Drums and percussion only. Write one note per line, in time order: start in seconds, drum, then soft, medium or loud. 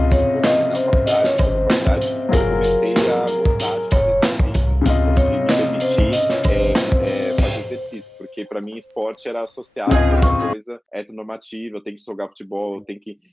0.11 kick loud
0.11 closed hi-hat medium
0.11 shaker medium
0.43 snare loud
0.43 clap loud
0.43 closed hi-hat medium
0.43 shaker medium
0.75 closed hi-hat medium
0.75 shaker medium
0.93 kick medium
1.07 closed hi-hat loud
1.07 shaker medium
1.24 snare soft
1.38 kick medium
1.38 closed hi-hat medium
1.38 high woodblock medium
1.38 shaker soft
1.69 snare loud
1.69 clap medium
1.69 closed hi-hat medium
1.69 shaker medium
1.87 kick loud
2.01 closed hi-hat medium
2.01 shaker medium
2.33 kick loud
2.33 closed hi-hat loud
2.33 shaker medium
2.64 closed hi-hat medium
2.64 shaker medium
2.96 snare loud
2.96 clap medium
2.96 closed hi-hat medium
2.96 shaker medium
3.27 closed hi-hat medium
3.27 shaker medium
3.46 kick medium
3.60 closed hi-hat loud
3.60 shaker medium
3.91 kick medium
3.91 closed hi-hat medium
3.91 high woodblock medium
3.91 shaker soft
4.22 snare loud
4.22 clap medium
4.22 closed hi-hat medium
4.22 shaker medium
4.39 kick loud
4.54 kick medium
4.54 closed hi-hat medium
4.54 shaker medium
4.86 kick loud
4.86 closed hi-hat loud
4.86 shaker medium
5.17 kick loud
5.17 closed hi-hat medium
5.17 shaker medium
5.48 snare loud
5.48 clap medium
5.48 closed hi-hat medium
5.48 shaker medium
5.80 closed hi-hat medium
5.80 shaker medium
5.98 kick medium
6.12 closed hi-hat loud
6.12 shaker medium
6.29 snare soft
6.43 kick medium
6.43 closed hi-hat medium
6.43 high woodblock medium
6.43 shaker soft
6.75 snare loud
6.75 clap medium
6.75 closed hi-hat medium
6.75 shaker medium
6.92 kick loud
7.07 open hi-hat medium
7.07 shaker medium
7.38 kick loud
7.38 crash medium
9.91 kick loud
9.91 closed hi-hat loud
10.22 kick loud
10.22 closed hi-hat medium